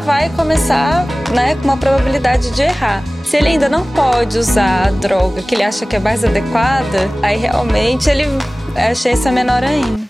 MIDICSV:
0, 0, Header, 1, 7, 480
1, 0, Start_track
1, 0, Key_signature, 4, "minor"
1, 0, Tempo, 714286
1, 374, Time_signature, 4, 2, 24, 8
1, 6695, End_track
2, 0, Start_track
2, 0, Title_t, "String section"
2, 0, Program_c, 0, 48
2, 0, Note_on_c, 0, 71, 81
2, 0, Note_on_c, 0, 78, 72
2, 0, Note_on_c, 0, 80, 77
2, 0, Note_on_c, 0, 87, 90
2, 345, Note_off_c, 0, 71, 0
2, 361, Note_off_c, 0, 78, 0
2, 361, Note_off_c, 0, 80, 0
2, 373, Note_on_c, 0, 73, 86
2, 373, Note_on_c, 0, 83, 74
2, 2274, Note_off_c, 0, 73, 0
2, 2274, Note_off_c, 0, 83, 0
2, 2291, Note_on_c, 0, 71, 84
2, 2292, Note_on_c, 0, 78, 77
2, 2293, Note_on_c, 0, 81, 74
2, 3006, Note_off_c, 0, 81, 0
2, 3017, Note_on_c, 0, 80, 73
2, 4188, Note_off_c, 0, 87, 0
2, 4194, Note_off_c, 0, 78, 0
2, 4204, Note_off_c, 0, 80, 0
2, 4213, Note_on_c, 0, 85, 78
2, 4214, Note_on_c, 0, 87, 88
2, 6106, Note_off_c, 0, 71, 0
2, 6114, Note_off_c, 0, 85, 0
2, 6133, Note_on_c, 0, 83, 72
2, 6134, Note_on_c, 0, 78, 79
2, 6135, Note_on_c, 0, 69, 80
2, 6695, Note_off_c, 0, 69, 0
2, 6695, Note_off_c, 0, 78, 0
2, 6695, Note_off_c, 0, 83, 0
2, 6695, Note_off_c, 0, 87, 0
2, 6695, End_track
3, 0, Start_track
3, 0, Title_t, "Clean electric guitar"
3, 0, Program_c, 1, 27
3, 369, Note_on_c, 1, 63, 111
3, 374, Note_on_c, 1, 64, 89
3, 374, Note_on_c, 1, 71, 99
3, 379, Note_on_c, 1, 73, 118
3, 552, Note_off_c, 1, 63, 0
3, 554, Note_off_c, 1, 64, 0
3, 555, Note_off_c, 1, 71, 0
3, 557, Note_off_c, 1, 73, 0
3, 731, Note_on_c, 1, 63, 84
3, 735, Note_on_c, 1, 64, 80
3, 738, Note_on_c, 1, 71, 78
3, 742, Note_on_c, 1, 73, 98
3, 913, Note_off_c, 1, 63, 0
3, 915, Note_off_c, 1, 64, 0
3, 916, Note_off_c, 1, 71, 0
3, 918, Note_off_c, 1, 73, 0
3, 1329, Note_on_c, 1, 63, 86
3, 1333, Note_on_c, 1, 64, 85
3, 1337, Note_on_c, 1, 71, 82
3, 1340, Note_on_c, 1, 73, 103
3, 1453, Note_off_c, 1, 63, 0
3, 1455, Note_off_c, 1, 64, 0
3, 1457, Note_off_c, 1, 71, 0
3, 1459, Note_off_c, 1, 73, 0
3, 2290, Note_on_c, 1, 63, 96
3, 2295, Note_on_c, 1, 66, 92
3, 2297, Note_on_c, 1, 69, 105
3, 2300, Note_on_c, 1, 71, 121
3, 2473, Note_off_c, 1, 63, 0
3, 2474, Note_off_c, 1, 66, 0
3, 2476, Note_off_c, 1, 69, 0
3, 2478, Note_off_c, 1, 71, 0
3, 2653, Note_on_c, 1, 63, 84
3, 2656, Note_on_c, 1, 66, 82
3, 2659, Note_on_c, 1, 69, 82
3, 2663, Note_on_c, 1, 71, 93
3, 2833, Note_off_c, 1, 63, 0
3, 2835, Note_off_c, 1, 66, 0
3, 2837, Note_off_c, 1, 69, 0
3, 2838, Note_off_c, 1, 71, 0
3, 3008, Note_on_c, 1, 63, 90
3, 3011, Note_on_c, 1, 66, 82
3, 3017, Note_on_c, 1, 68, 75
3, 3018, Note_on_c, 1, 71, 100
3, 3396, Note_off_c, 1, 63, 0
3, 3399, Note_off_c, 1, 66, 0
3, 3400, Note_off_c, 1, 68, 0
3, 3401, Note_off_c, 1, 71, 0
3, 4208, Note_on_c, 1, 63, 108
3, 4211, Note_on_c, 1, 64, 104
3, 4215, Note_on_c, 1, 71, 103
3, 4219, Note_on_c, 1, 73, 125
3, 4392, Note_off_c, 1, 63, 0
3, 4394, Note_off_c, 1, 64, 0
3, 4395, Note_off_c, 1, 71, 0
3, 4397, Note_off_c, 1, 73, 0
3, 4571, Note_on_c, 1, 63, 85
3, 4574, Note_on_c, 1, 64, 80
3, 4578, Note_on_c, 1, 71, 78
3, 4581, Note_on_c, 1, 75, 99
3, 4753, Note_off_c, 1, 63, 0
3, 4754, Note_off_c, 1, 64, 0
3, 4756, Note_off_c, 1, 71, 0
3, 4758, Note_off_c, 1, 75, 0
3, 5169, Note_on_c, 1, 63, 94
3, 5172, Note_on_c, 1, 64, 86
3, 5176, Note_on_c, 1, 71, 86
3, 5178, Note_on_c, 1, 73, 99
3, 5293, Note_off_c, 1, 63, 0
3, 5294, Note_off_c, 1, 64, 0
3, 5297, Note_off_c, 1, 71, 0
3, 5298, Note_off_c, 1, 73, 0
3, 6128, Note_on_c, 1, 63, 109
3, 6132, Note_on_c, 1, 66, 102
3, 6135, Note_on_c, 1, 69, 94
3, 6139, Note_on_c, 1, 71, 108
3, 6312, Note_off_c, 1, 63, 0
3, 6314, Note_off_c, 1, 66, 0
3, 6316, Note_off_c, 1, 69, 0
3, 6317, Note_off_c, 1, 71, 0
3, 6489, Note_on_c, 1, 63, 85
3, 6492, Note_on_c, 1, 66, 82
3, 6499, Note_on_c, 1, 69, 64
3, 6499, Note_on_c, 1, 71, 91
3, 6672, Note_off_c, 1, 63, 0
3, 6674, Note_off_c, 1, 66, 0
3, 6675, Note_off_c, 1, 69, 0
3, 6677, Note_off_c, 1, 71, 0
3, 6695, End_track
4, 0, Start_track
4, 0, Title_t, "FM electric piano"
4, 0, Program_c, 2, 5
4, 0, Control_c, 2, 64, 127
4, 0, Note_on_c, 2, 54, 95
4, 0, Note_on_c, 2, 56, 87
4, 0, Note_on_c, 2, 59, 90
4, 0, Note_on_c, 2, 63, 83
4, 0, Note_on_c, 2, 68, 98
4, 321, Note_off_c, 2, 54, 0
4, 324, Note_off_c, 2, 56, 0
4, 327, Note_off_c, 2, 59, 0
4, 329, Note_off_c, 2, 63, 0
4, 332, Note_off_c, 2, 68, 0
4, 361, Note_on_c, 2, 52, 91
4, 366, Note_on_c, 2, 59, 89
4, 373, Note_on_c, 2, 61, 84
4, 382, Note_on_c, 2, 68, 103
4, 384, Control_c, 2, 64, 0
4, 489, Control_c, 2, 64, 127
4, 2240, Note_off_c, 2, 52, 0
4, 2243, Note_off_c, 2, 59, 0
4, 2246, Note_off_c, 2, 61, 0
4, 2251, Note_off_c, 2, 68, 0
4, 2282, Note_on_c, 2, 54, 80
4, 2287, Note_on_c, 2, 57, 73
4, 2294, Note_on_c, 2, 59, 71
4, 2297, Note_on_c, 2, 63, 72
4, 2302, Control_c, 2, 64, 0
4, 2303, Note_on_c, 2, 69, 86
4, 2433, Control_c, 2, 64, 127
4, 2961, Note_off_c, 2, 54, 0
4, 2963, Note_off_c, 2, 57, 0
4, 2966, Note_off_c, 2, 59, 0
4, 2968, Note_off_c, 2, 63, 0
4, 2971, Note_off_c, 2, 69, 0
4, 3004, Note_on_c, 2, 54, 89
4, 3009, Note_on_c, 2, 56, 85
4, 3013, Note_on_c, 2, 59, 88
4, 3018, Note_on_c, 2, 63, 81
4, 3023, Control_c, 2, 64, 0
4, 3024, Note_on_c, 2, 68, 102
4, 3131, Control_c, 2, 64, 127
4, 4162, Note_off_c, 2, 54, 0
4, 4164, Note_off_c, 2, 56, 0
4, 4166, Note_off_c, 2, 59, 0
4, 4169, Note_off_c, 2, 63, 0
4, 4172, Note_off_c, 2, 68, 0
4, 4203, Note_on_c, 2, 52, 92
4, 4209, Note_on_c, 2, 59, 81
4, 4213, Note_on_c, 2, 61, 81
4, 4218, Note_on_c, 2, 75, 84
4, 4223, Note_on_c, 2, 68, 99
4, 4224, Control_c, 2, 64, 0
4, 4325, Control_c, 2, 64, 127
4, 6081, Note_off_c, 2, 52, 0
4, 6084, Note_off_c, 2, 59, 0
4, 6086, Note_off_c, 2, 61, 0
4, 6089, Note_off_c, 2, 75, 0
4, 6091, Note_off_c, 2, 68, 0
4, 6123, Note_on_c, 2, 54, 78
4, 6128, Note_on_c, 2, 57, 71
4, 6133, Note_on_c, 2, 59, 72
4, 6138, Note_on_c, 2, 63, 71
4, 6143, Control_c, 2, 64, 0
4, 6143, Note_on_c, 2, 69, 90
4, 6251, Control_c, 2, 64, 127
4, 6695, Note_off_c, 2, 54, 0
4, 6695, Note_off_c, 2, 57, 0
4, 6695, Note_off_c, 2, 59, 0
4, 6695, Note_off_c, 2, 63, 0
4, 6695, Note_off_c, 2, 69, 0
4, 6695, End_track
5, 0, Start_track
5, 0, Title_t, "Fretless electric bass"
5, 0, Program_c, 3, 35
5, 0, Note_on_c, 3, 44, 98
5, 98, Note_off_c, 3, 44, 0
5, 134, Note_on_c, 3, 39, 98
5, 256, Note_on_c, 3, 30, 99
5, 266, Note_off_c, 3, 39, 0
5, 356, Note_off_c, 3, 30, 0
5, 611, Note_on_c, 3, 37, 98
5, 817, Note_off_c, 3, 37, 0
5, 853, Note_on_c, 3, 37, 88
5, 1186, Note_off_c, 3, 37, 0
5, 1215, Note_on_c, 3, 37, 102
5, 1577, Note_off_c, 3, 37, 0
5, 1577, Note_on_c, 3, 40, 92
5, 1679, Note_off_c, 3, 40, 0
5, 1696, Note_on_c, 3, 32, 105
5, 2026, Note_off_c, 3, 32, 0
5, 2056, Note_on_c, 3, 40, 92
5, 2158, Note_off_c, 3, 40, 0
5, 2535, Note_on_c, 3, 35, 102
5, 2739, Note_off_c, 3, 35, 0
5, 2773, Note_on_c, 3, 32, 84
5, 3106, Note_off_c, 3, 32, 0
5, 3135, Note_on_c, 3, 32, 99
5, 3236, Note_off_c, 3, 32, 0
5, 3255, Note_on_c, 3, 30, 99
5, 3358, Note_off_c, 3, 30, 0
5, 3976, Note_on_c, 3, 32, 94
5, 4096, Note_on_c, 3, 44, 90
5, 4106, Note_off_c, 3, 32, 0
5, 4196, Note_off_c, 3, 44, 0
5, 4452, Note_on_c, 3, 37, 102
5, 4657, Note_off_c, 3, 37, 0
5, 4690, Note_on_c, 3, 37, 86
5, 5024, Note_off_c, 3, 37, 0
5, 5054, Note_on_c, 3, 37, 99
5, 5415, Note_off_c, 3, 37, 0
5, 5415, Note_on_c, 3, 40, 96
5, 5518, Note_off_c, 3, 40, 0
5, 5536, Note_on_c, 3, 32, 102
5, 5865, Note_off_c, 3, 32, 0
5, 5897, Note_on_c, 3, 40, 86
5, 5999, Note_off_c, 3, 40, 0
5, 6378, Note_on_c, 3, 35, 99
5, 6580, Note_off_c, 3, 35, 0
5, 6614, Note_on_c, 3, 32, 89
5, 6695, Note_off_c, 3, 32, 0
5, 6695, End_track
6, 0, Start_track
6, 0, Title_t, "Muted clean electric guitar strokes"
6, 1088, Note_on_c, 9, 29, 32
6, 1155, Note_off_c, 9, 29, 0
6, 1569, Note_on_c, 9, 29, 84
6, 1636, Note_off_c, 9, 29, 0
6, 1691, Note_on_c, 9, 29, 33
6, 1758, Note_off_c, 9, 29, 0
6, 3488, Note_on_c, 9, 29, 87
6, 3556, Note_off_c, 9, 29, 0
6, 3613, Note_on_c, 9, 29, 32
6, 3680, Note_off_c, 9, 29, 0
6, 4928, Note_on_c, 9, 29, 31
6, 4996, Note_off_c, 9, 29, 0
6, 5411, Note_on_c, 9, 29, 89
6, 5478, Note_off_c, 9, 29, 0
6, 5531, Note_on_c, 9, 29, 33
6, 5599, Note_off_c, 9, 29, 0
6, 6695, End_track
7, 0, Start_track
7, 0, Title_t, "Drums"
7, 12, Note_on_c, 9, 42, 54
7, 19, Note_on_c, 9, 54, 28
7, 79, Note_off_c, 9, 42, 0
7, 86, Note_off_c, 9, 54, 0
7, 131, Note_on_c, 9, 42, 88
7, 199, Note_off_c, 9, 42, 0
7, 258, Note_on_c, 9, 54, 47
7, 259, Note_on_c, 9, 42, 60
7, 325, Note_off_c, 9, 54, 0
7, 326, Note_off_c, 9, 42, 0
7, 372, Note_on_c, 9, 36, 116
7, 374, Note_on_c, 9, 54, 44
7, 377, Note_on_c, 9, 42, 84
7, 439, Note_off_c, 9, 36, 0
7, 441, Note_off_c, 9, 54, 0
7, 444, Note_off_c, 9, 42, 0
7, 491, Note_on_c, 9, 42, 55
7, 498, Note_on_c, 9, 54, 27
7, 558, Note_off_c, 9, 42, 0
7, 565, Note_off_c, 9, 54, 0
7, 614, Note_on_c, 9, 42, 90
7, 681, Note_off_c, 9, 42, 0
7, 735, Note_on_c, 9, 42, 71
7, 737, Note_on_c, 9, 54, 57
7, 802, Note_off_c, 9, 42, 0
7, 804, Note_off_c, 9, 54, 0
7, 852, Note_on_c, 9, 39, 124
7, 855, Note_on_c, 9, 54, 47
7, 858, Note_on_c, 9, 42, 96
7, 919, Note_off_c, 9, 39, 0
7, 922, Note_off_c, 9, 54, 0
7, 925, Note_off_c, 9, 42, 0
7, 980, Note_on_c, 9, 54, 28
7, 1047, Note_off_c, 9, 54, 0
7, 1096, Note_on_c, 9, 42, 98
7, 1163, Note_off_c, 9, 42, 0
7, 1218, Note_on_c, 9, 54, 52
7, 1220, Note_on_c, 9, 42, 71
7, 1285, Note_off_c, 9, 54, 0
7, 1287, Note_off_c, 9, 42, 0
7, 1333, Note_on_c, 9, 36, 117
7, 1336, Note_on_c, 9, 54, 39
7, 1337, Note_on_c, 9, 42, 97
7, 1400, Note_off_c, 9, 36, 0
7, 1404, Note_off_c, 9, 42, 0
7, 1404, Note_off_c, 9, 54, 0
7, 1455, Note_on_c, 9, 54, 27
7, 1522, Note_off_c, 9, 54, 0
7, 1576, Note_on_c, 9, 36, 117
7, 1576, Note_on_c, 9, 42, 86
7, 1643, Note_off_c, 9, 36, 0
7, 1643, Note_off_c, 9, 42, 0
7, 1694, Note_on_c, 9, 42, 72
7, 1701, Note_on_c, 9, 54, 56
7, 1761, Note_off_c, 9, 42, 0
7, 1769, Note_off_c, 9, 54, 0
7, 1815, Note_on_c, 9, 42, 88
7, 1816, Note_on_c, 9, 39, 127
7, 1816, Note_on_c, 9, 54, 42
7, 1883, Note_off_c, 9, 39, 0
7, 1883, Note_off_c, 9, 42, 0
7, 1883, Note_off_c, 9, 54, 0
7, 1936, Note_on_c, 9, 42, 53
7, 1938, Note_on_c, 9, 54, 29
7, 2003, Note_off_c, 9, 42, 0
7, 2006, Note_off_c, 9, 54, 0
7, 2055, Note_on_c, 9, 42, 86
7, 2123, Note_off_c, 9, 42, 0
7, 2176, Note_on_c, 9, 42, 70
7, 2178, Note_on_c, 9, 54, 51
7, 2243, Note_off_c, 9, 42, 0
7, 2245, Note_off_c, 9, 54, 0
7, 2296, Note_on_c, 9, 36, 127
7, 2301, Note_on_c, 9, 42, 84
7, 2302, Note_on_c, 9, 54, 45
7, 2363, Note_off_c, 9, 36, 0
7, 2368, Note_off_c, 9, 42, 0
7, 2369, Note_off_c, 9, 54, 0
7, 2419, Note_on_c, 9, 42, 57
7, 2421, Note_on_c, 9, 54, 25
7, 2486, Note_off_c, 9, 42, 0
7, 2489, Note_off_c, 9, 54, 0
7, 2535, Note_on_c, 9, 42, 84
7, 2603, Note_off_c, 9, 42, 0
7, 2658, Note_on_c, 9, 54, 51
7, 2659, Note_on_c, 9, 42, 70
7, 2726, Note_off_c, 9, 42, 0
7, 2726, Note_off_c, 9, 54, 0
7, 2777, Note_on_c, 9, 42, 92
7, 2777, Note_on_c, 9, 54, 41
7, 2778, Note_on_c, 9, 39, 123
7, 2844, Note_off_c, 9, 42, 0
7, 2844, Note_off_c, 9, 54, 0
7, 2845, Note_off_c, 9, 39, 0
7, 2896, Note_on_c, 9, 54, 24
7, 2963, Note_off_c, 9, 54, 0
7, 3014, Note_on_c, 9, 42, 89
7, 3017, Note_on_c, 9, 36, 69
7, 3081, Note_off_c, 9, 42, 0
7, 3084, Note_off_c, 9, 36, 0
7, 3139, Note_on_c, 9, 42, 75
7, 3139, Note_on_c, 9, 54, 57
7, 3206, Note_off_c, 9, 42, 0
7, 3206, Note_off_c, 9, 54, 0
7, 3256, Note_on_c, 9, 36, 127
7, 3256, Note_on_c, 9, 54, 40
7, 3257, Note_on_c, 9, 42, 78
7, 3323, Note_off_c, 9, 36, 0
7, 3323, Note_off_c, 9, 54, 0
7, 3325, Note_off_c, 9, 42, 0
7, 3379, Note_on_c, 9, 42, 56
7, 3380, Note_on_c, 9, 54, 29
7, 3446, Note_off_c, 9, 42, 0
7, 3447, Note_off_c, 9, 54, 0
7, 3493, Note_on_c, 9, 36, 103
7, 3505, Note_on_c, 9, 42, 91
7, 3560, Note_off_c, 9, 36, 0
7, 3572, Note_off_c, 9, 42, 0
7, 3617, Note_on_c, 9, 42, 73
7, 3619, Note_on_c, 9, 54, 60
7, 3684, Note_off_c, 9, 42, 0
7, 3686, Note_off_c, 9, 54, 0
7, 3734, Note_on_c, 9, 42, 97
7, 3735, Note_on_c, 9, 54, 49
7, 3736, Note_on_c, 9, 39, 122
7, 3801, Note_off_c, 9, 42, 0
7, 3802, Note_off_c, 9, 54, 0
7, 3804, Note_off_c, 9, 39, 0
7, 3857, Note_on_c, 9, 42, 57
7, 3865, Note_on_c, 9, 54, 28
7, 3925, Note_off_c, 9, 42, 0
7, 3932, Note_off_c, 9, 54, 0
7, 3976, Note_on_c, 9, 42, 87
7, 4043, Note_off_c, 9, 42, 0
7, 4095, Note_on_c, 9, 54, 51
7, 4097, Note_on_c, 9, 42, 60
7, 4163, Note_off_c, 9, 54, 0
7, 4164, Note_off_c, 9, 42, 0
7, 4210, Note_on_c, 9, 36, 121
7, 4217, Note_on_c, 9, 54, 42
7, 4219, Note_on_c, 9, 42, 90
7, 4277, Note_off_c, 9, 36, 0
7, 4284, Note_off_c, 9, 54, 0
7, 4286, Note_off_c, 9, 42, 0
7, 4339, Note_on_c, 9, 42, 57
7, 4341, Note_on_c, 9, 54, 26
7, 4406, Note_off_c, 9, 42, 0
7, 4408, Note_off_c, 9, 54, 0
7, 4454, Note_on_c, 9, 42, 75
7, 4521, Note_off_c, 9, 42, 0
7, 4573, Note_on_c, 9, 42, 66
7, 4579, Note_on_c, 9, 54, 55
7, 4640, Note_off_c, 9, 42, 0
7, 4647, Note_off_c, 9, 54, 0
7, 4692, Note_on_c, 9, 42, 88
7, 4692, Note_on_c, 9, 54, 42
7, 4698, Note_on_c, 9, 39, 121
7, 4760, Note_off_c, 9, 42, 0
7, 4760, Note_off_c, 9, 54, 0
7, 4765, Note_off_c, 9, 39, 0
7, 4817, Note_on_c, 9, 54, 27
7, 4884, Note_off_c, 9, 54, 0
7, 4937, Note_on_c, 9, 42, 82
7, 5004, Note_off_c, 9, 42, 0
7, 5056, Note_on_c, 9, 42, 67
7, 5056, Note_on_c, 9, 54, 50
7, 5123, Note_off_c, 9, 42, 0
7, 5123, Note_off_c, 9, 54, 0
7, 5173, Note_on_c, 9, 36, 117
7, 5174, Note_on_c, 9, 42, 87
7, 5174, Note_on_c, 9, 54, 42
7, 5240, Note_off_c, 9, 36, 0
7, 5241, Note_off_c, 9, 42, 0
7, 5241, Note_off_c, 9, 54, 0
7, 5297, Note_on_c, 9, 54, 29
7, 5364, Note_off_c, 9, 54, 0
7, 5415, Note_on_c, 9, 36, 112
7, 5419, Note_on_c, 9, 42, 79
7, 5482, Note_off_c, 9, 36, 0
7, 5486, Note_off_c, 9, 42, 0
7, 5531, Note_on_c, 9, 42, 68
7, 5532, Note_on_c, 9, 54, 58
7, 5598, Note_off_c, 9, 42, 0
7, 5600, Note_off_c, 9, 54, 0
7, 5652, Note_on_c, 9, 42, 80
7, 5652, Note_on_c, 9, 54, 50
7, 5653, Note_on_c, 9, 39, 117
7, 5719, Note_off_c, 9, 54, 0
7, 5720, Note_off_c, 9, 39, 0
7, 5720, Note_off_c, 9, 42, 0
7, 5772, Note_on_c, 9, 42, 50
7, 5775, Note_on_c, 9, 54, 25
7, 5839, Note_off_c, 9, 42, 0
7, 5842, Note_off_c, 9, 54, 0
7, 5887, Note_on_c, 9, 42, 85
7, 5955, Note_off_c, 9, 42, 0
7, 6015, Note_on_c, 9, 42, 63
7, 6018, Note_on_c, 9, 54, 54
7, 6082, Note_off_c, 9, 42, 0
7, 6085, Note_off_c, 9, 54, 0
7, 6132, Note_on_c, 9, 42, 79
7, 6135, Note_on_c, 9, 36, 119
7, 6136, Note_on_c, 9, 54, 45
7, 6200, Note_off_c, 9, 42, 0
7, 6202, Note_off_c, 9, 36, 0
7, 6203, Note_off_c, 9, 54, 0
7, 6249, Note_on_c, 9, 42, 60
7, 6259, Note_on_c, 9, 54, 26
7, 6316, Note_off_c, 9, 42, 0
7, 6326, Note_off_c, 9, 54, 0
7, 6368, Note_on_c, 9, 42, 83
7, 6436, Note_off_c, 9, 42, 0
7, 6496, Note_on_c, 9, 54, 53
7, 6497, Note_on_c, 9, 42, 68
7, 6563, Note_off_c, 9, 54, 0
7, 6564, Note_off_c, 9, 42, 0
7, 6609, Note_on_c, 9, 42, 82
7, 6611, Note_on_c, 9, 39, 122
7, 6614, Note_on_c, 9, 54, 47
7, 6676, Note_off_c, 9, 42, 0
7, 6678, Note_off_c, 9, 39, 0
7, 6681, Note_off_c, 9, 54, 0
7, 6695, End_track
0, 0, End_of_file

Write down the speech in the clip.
vai começar né, com uma probabilidade de errar. Se ele ainda não pode usar a droga que ele acha que é mais adequada, aí realmente ele a chance é menor ainda.